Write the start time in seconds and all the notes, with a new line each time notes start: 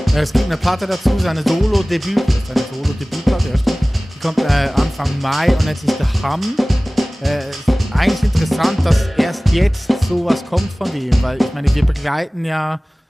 0.07 kick, closed hi-hat, shekere
0.24 shekere
0.35 kick, snare, closed hi-hat, shekere
0.50 closed hi-hat, shekere
0.62 closed hi-hat, shekere
0.78 closed hi-hat, shekere
0.91 open hi-hat, shekere
1.06 kick, snare, closed hi-hat, shekere
1.18 closed hi-hat, shekere
1.33 closed hi-hat, shekere
1.45 snare, closed hi-hat, shekere
1.61 kick, shekere
1.73 closed hi-hat, shekere
1.88 closed hi-hat, shekere
2.00 closed hi-hat, shekere
2.17 snare, shekere
2.28 kick, closed hi-hat, shekere
2.45 shekere
2.55 snare, closed hi-hat, shekere
2.73 shekere
2.83 closed hi-hat, shekere
3.00 shekere
3.11 snare, closed hi-hat, shekere
3.27 kick, snare, closed hi-hat, shekere
3.39 closed hi-hat, shekere
3.54 kick, shekere
3.66 snare, closed hi-hat, shekere
3.82 kick, closed hi-hat, shekere
3.94 closed hi-hat, shekere
4.09 closed hi-hat, shekere
4.22 closed hi-hat, shekere
4.37 snare, closed hi-hat, shekere
4.49 kick, closed hi-hat, shekere
4.65 snare, shekere
4.77 kick, snare, closed hi-hat, shekere
4.93 closed hi-hat, shekere
5.05 snare, closed hi-hat, shekere
5.20 closed hi-hat, shekere
5.32 open hi-hat, shekere
5.48 kick, snare, closed hi-hat, shekere
5.60 closed hi-hat, shekere
5.75 closed hi-hat, shekere
5.87 snare, closed hi-hat, shekere
6.03 kick, shekere
6.14 closed hi-hat, shekere
6.30 closed hi-hat, shekere
6.42 closed hi-hat, shekere
6.57 snare, shekere
6.70 kick, snare, closed hi-hat, shekere
6.85 snare, shekere
6.97 snare, closed hi-hat, shekere
7.12 shekere
7.25 closed hi-hat, shekere
7.40 shekere
7.52 closed hi-hat, shekere
7.68 kick, snare, closed hi-hat, shekere
7.79 closed hi-hat, shekere
7.95 kick, shekere
8.06 snare, closed hi-hat, shekere
8.22 kick, closed hi-hat, shekere
8.35 high tom, shekere
8.51 snare, shekere
8.64 snare, shekere
8.78 floor tom, shekere
8.91 kick, crash, shekere
9.06 closed hi-hat
9.18 snare, closed hi-hat, shekere
9.34 snare, closed hi-hat
9.46 kick, closed hi-hat, shekere
9.61 kick, closed hi-hat
9.73 open hi-hat, shekere
9.89 snare, closed hi-hat
10.02 closed hi-hat, shekere
10.17 closed hi-hat
10.29 snare, closed hi-hat, shekere
10.45 closed hi-hat
10.57 closed hi-hat, shekere
10.85 snare, closed hi-hat, shekere
11.00 closed hi-hat
11.12 kick, snare, closed hi-hat, shekere
11.40 snare, closed hi-hat, shekere
11.67 kick, closed hi-hat, shekere
11.82 kick
11.95 open hi-hat, shekere